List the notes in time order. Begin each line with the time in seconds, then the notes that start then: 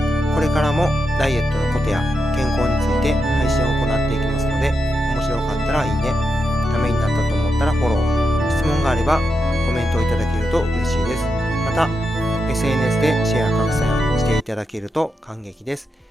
Already playing: D1 D2
0.01 D5
0.22 A4
0.32 A3
0.43 D5
0.64 D1 D2 A5
0.85 D5
1.07 A5
1.29 D5
1.51 B4
1.62 B3
1.71 D5
1.93 D1 D2 G#5
2.15 E5
2.36 G#5
2.57 E5
2.79 B4
2.89 B3
3.01 E5
3.22 C#1 C#2 A5
3.44 E5
3.65 A5
3.87 E5
4.09 A4
4.19 A3
4.29 E5
4.50 C#1 C#2 A5
4.72 E5
4.93 A5
5.15 E5
5.37 A4
5.48 A3
5.59 E5
5.80 D1 D2 A5
6.01 D5
6.22 A5
6.43 D5
6.64 F#4
6.74 D4
6.86 D5
7.07 D1 D2 B5
7.29 D5
7.52 B5
7.73 D5
7.95 F#4
8.07 D4
8.17 D5
8.40 E1 E2 A5
8.62 C#5
8.85 A5
9.07 C#5
9.30 E4
9.41 C#4
9.52 C#5
9.74 E1 E2 G#5
9.97 B4
10.19 G#5
10.41 B4
10.63 E4
10.72 B3
10.85 B4
11.05 A1 A2 C#5
11.22 E4
11.28 E3
11.39 A5
11.50 C#4
11.54 C#5
11.71 E3 A5
11.88 E4
12.03 A5
12.15 E3
12.21 C#5
12.37 A1 A2 E4
12.53 E3
12.59 C#4
12.70 A5
12.80 E3
12.85 C#5
13.02 C#4 A5
13.18 E4
13.34 A5
13.45 E3
13.51 C#5
13.67 D1 D2 F#5
13.82 F#4
13.88 D3
13.99 B5
14.10 B3
14.15 F#5
14.31 D3 B5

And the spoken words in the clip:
これからもダイエットのことや健康について配信を行っていきますので、面白かったらいいね、ためになったと思ったらフォロー、質問があればコメントをいただけると嬉しいです。また、SNS でシェア拡散していただけると感激です。